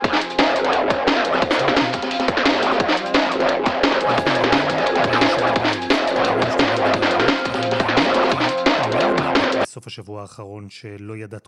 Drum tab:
HH |x-xxxxxxx-x-xxx-|xxx-x-xxxxx-xxxx|x-xxxxxxx-x-xxxx|xxx-x-xxxxx-x-xx|
SH |--xx--x---x---xx|--xx--x---x---xx|--xx--x---x---xx|--xx--x---x---xx|
SD |-o--o--o--o-oo-o|-o-oo-oo-o-ooooo|-o--o--o--o-oo-o|-o-oo-oo-o-oo---|
BD |o---------o-----|o-----o---o-----|o---------o-----|o-----o---o-----|

HH |x-xxxxxxx-x-xxx-|x-x-x-xxxxx-xxxx|x-xxxxxxx-x-xxx-|
SH |--xx--x---x---xx|--xx--x---x---xx|--xx--x---x---xx|
SD |-o--o--o--o-oo-o|-o-oo-oo-o-ooooo|-o--o-----o-oo-o|
BD |o---------o-----|o-----o---o-----|o---------o-----|